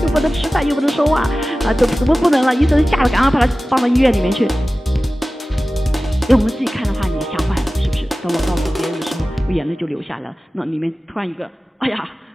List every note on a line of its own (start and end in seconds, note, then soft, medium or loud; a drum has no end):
0.00 0.33 D1 medium
0.00 0.50 A#3 loud
0.00 0.50 D4 loud
0.00 0.50 F4 loud
0.00 0.50 G4 loud
0.00 0.50 A#4 loud
0.00 downlifter medium
0.08 kick medium
0.08 closed hi-hat medium
0.16 snare loud
0.16 closed hi-hat medium
0.16 open hi-hat medium
0.26 snare medium
0.34 0.43 G1 medium
0.34 closed hi-hat medium
0.34 tambourine medium
0.44 snare loud
0.44 closed hi-hat medium
0.52 0.61 G1 loud
0.52 0.78 A#3 medium
0.52 0.78 D4 medium
0.52 0.78 F4 medium
0.52 0.78 G4 medium
0.52 0.78 A#4 medium
0.52 kick loud
0.52 closed hi-hat medium
0.52 tambourine medium
0.62 closed hi-hat soft
0.70 closed hi-hat medium
0.70 tambourine medium
0.80 1.95 A#3 loud
0.80 1.95 D4 loud
0.80 1.95 F4 loud
0.80 1.95 G4 loud
0.80 1.95 A#4 loud
0.80 closed hi-hat soft
0.88 snare loud
0.88 closed hi-hat medium
0.88 tambourine medium
1.06 kick loud
1.06 closed hi-hat medium
1.06 tambourine medium
1.16 closed hi-hat soft
1.24 kick loud
1.24 closed hi-hat medium
1.24 tambourine medium
1.43 snare soft
1.43 closed hi-hat medium
1.43 tambourine medium
1.60 1.77 F1 medium
1.60 snare loud
1.60 closed hi-hat medium
1.60 tambourine medium
1.79 1.87 D1 loud
1.79 snare medium
1.79 closed hi-hat medium
1.79 tambourine medium
1.84 snare medium
1.84 closed hi-hat medium
1.89 snare medium
1.89 closed hi-hat medium
1.93 2.05 G1 loud
1.93 snare medium
1.93 closed hi-hat medium
1.93 tambourine medium
1.97 2.22 A#3 medium
1.97 2.22 D4 medium
1.97 2.22 F4 medium
1.97 2.22 G4 medium
1.97 2.22 A#4 medium
1.97 closed hi-hat medium
2.07 kick loud
2.15 snare loud
2.15 closed hi-hat medium
2.15 tambourine medium
2.24 3.39 A#3 loud
2.24 3.39 D4 loud
2.24 3.39 F4 loud
2.24 3.39 G4 loud
2.24 3.39 A#4 loud
2.24 snare loud
2.24 closed hi-hat medium
2.33 snare loud
2.33 closed hi-hat medium
2.33 tambourine medium
2.43 snare medium
2.43 closed hi-hat medium
2.51 snare soft
2.51 closed hi-hat medium
2.51 tambourine medium
2.61 2.88 D2 medium
2.61 snare soft
2.69 kick loud
2.69 closed hi-hat medium
2.69 tambourine medium
2.79 closed hi-hat soft
2.87 3.22 D1 medium
2.87 closed hi-hat medium
2.87 tambourine medium
3.05 kick loud
3.05 snare loud
3.05 closed hi-hat medium
3.05 tambourine medium
3.14 snare loud
3.14 closed hi-hat soft
3.14 tambourine medium
3.23 3.32 G1 medium
3.23 closed hi-hat medium
3.23 tambourine medium
3.41 3.50 C2 medium
3.41 3.67 D#4 medium
3.41 3.67 G4 medium
3.41 3.67 A#4 medium
3.41 3.67 C5 medium
3.41 3.67 D#5 medium
3.41 kick loud
3.41 closed hi-hat medium
3.41 tambourine medium
3.50 closed hi-hat soft
3.59 closed hi-hat medium
3.59 tambourine medium
3.69 4.84 D#4 loud
3.69 4.84 G4 loud
3.69 4.84 A#4 loud
3.69 4.84 C5 loud
3.69 4.84 D#5 loud
3.69 closed hi-hat soft
3.77 snare loud
3.77 closed hi-hat medium
3.77 tambourine medium
3.95 kick loud
3.95 closed hi-hat medium
3.95 tambourine medium
4.05 closed hi-hat soft
4.14 kick loud
4.14 closed hi-hat medium
4.14 tambourine medium
4.32 snare soft
4.32 closed hi-hat medium
4.32 tambourine medium
4.49 4.66 A#1 medium
4.49 snare loud
4.49 closed hi-hat medium
4.49 tambourine medium
4.67 4.77 G1 medium
4.67 closed hi-hat medium
4.67 tambourine medium
4.86 4.95 C2 loud
4.86 5.11 D#4 medium
4.86 5.11 G4 medium
4.86 5.11 A#4 medium
4.86 5.11 C5 medium
4.86 5.11 D#5 medium
4.86 closed hi-hat medium
4.86 tambourine medium
4.96 kick loud
5.03 kick medium
5.03 closed hi-hat medium
5.03 tambourine medium
5.14 6.28 D#4 loud
5.14 6.29 G4 loud
5.14 6.28 A#4 loud
5.14 6.28 C5 loud
5.14 6.28 D#5 loud
5.22 snare loud
5.22 closed hi-hat medium
5.22 tambourine loud
5.39 snare medium
5.39 closed hi-hat medium
5.39 tambourine medium
5.50 5.76 G1 medium
5.50 snare soft
5.58 kick medium
5.58 closed hi-hat medium
5.58 tambourine medium
5.68 closed hi-hat soft
5.76 6.11 G1 medium
5.76 closed hi-hat medium
5.76 tambourine medium
5.86 kick loud
5.86 closed hi-hat medium
5.94 snare loud
5.94 closed hi-hat medium
5.94 open hi-hat medium
6.04 snare medium
6.12 6.21 C2 medium
6.12 closed hi-hat medium
6.12 tambourine medium
6.22 snare loud
6.22 closed hi-hat medium
6.30 6.39 C2 loud
6.30 6.56 D#4 medium
6.30 6.56 G4 medium
6.30 6.56 A#4 medium
6.30 6.56 C5 medium
6.30 6.56 D#5 medium
6.30 kick loud
6.30 closed hi-hat medium
6.30 tambourine medium
6.40 closed hi-hat soft
6.49 closed hi-hat medium
6.49 tambourine medium
6.58 7.73 D#4 loud
6.58 7.73 G4 loud
6.58 7.73 A#4 loud
6.58 7.73 C5 loud
6.58 7.73 D#5 loud
6.58 closed hi-hat soft
6.67 snare loud
6.67 closed hi-hat medium
6.67 tambourine medium
6.85 kick loud
6.85 closed hi-hat medium
6.85 tambourine medium
6.95 closed hi-hat soft
7.02 kick loud
7.02 closed hi-hat medium
7.02 tambourine medium
7.21 snare soft
7.21 closed hi-hat medium
7.21 tambourine medium
7.38 7.55 A#1 medium
7.38 snare loud
7.38 closed hi-hat medium
7.38 tambourine medium
7.57 7.66 G1 loud
7.57 snare loud
7.57 closed hi-hat medium
7.57 tambourine medium
7.67 snare loud
7.67 closed hi-hat medium
7.75 7.84 C2 medium
7.75 8.00 D#4 medium
7.75 8.00 G4 medium
7.75 8.01 A#4 medium
7.75 8.00 C5 medium
7.75 8.01 D#5 medium
7.75 closed hi-hat medium
7.75 tambourine loud
7.85 kick loud
7.93 kick loud
7.93 closed hi-hat medium
7.93 tambourine medium
8.03 9.18 D#4 loud
8.03 9.18 G4 loud
8.03 9.18 A#4 loud
8.03 9.18 C5 loud
8.03 9.18 D#5 loud
8.11 snare loud
8.11 closed hi-hat medium
8.11 tambourine medium
8.29 snare medium
8.29 closed hi-hat medium
8.29 tambourine medium
8.34 snare medium
8.34 closed hi-hat medium
8.39 8.65 G1 medium
8.39 snare medium
8.39 snare soft
8.39 closed hi-hat medium
8.43 snare medium
8.43 closed hi-hat medium
8.43 tambourine medium
8.47 snare loud
8.47 closed hi-hat medium
8.57 snare loud
8.57 closed hi-hat medium
8.64 8.74 G1 medium
8.64 snare loud
8.64 closed hi-hat medium
8.64 tambourine medium
8.75 snare medium
8.75 closed hi-hat medium
8.79 snare medium
8.79 closed hi-hat medium
8.79 tambourine medium
8.84 snare loud
8.84 closed hi-hat medium
8.93 snare medium
8.93 snare loud
8.93 tambourine medium
9.01 snare medium
9.01 closed hi-hat medium
9.01 tambourine medium
9.07 snare medium
9.07 closed hi-hat medium
9.11 snare loud
9.11 closed hi-hat soft
9.11 closed hi-hat medium
9.20 9.30 G1 medium
9.20 9.33 A#3 medium
9.20 9.33 D4 medium
9.20 9.33 F4 medium
9.20 9.33 G4 medium
9.20 9.33 A#4 loud
9.20 kick loud
9.38 9.55 G1 loud
9.38 kick loud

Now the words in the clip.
又不能吃饭又不能说话啊，都什么不能了？医生吓得赶快把他放到医院里面去。为我们自己看的话，你就吓坏了，是不是？当我告诉别人的时候，我眼泪就流下来了。那里面突然一个，哎呀！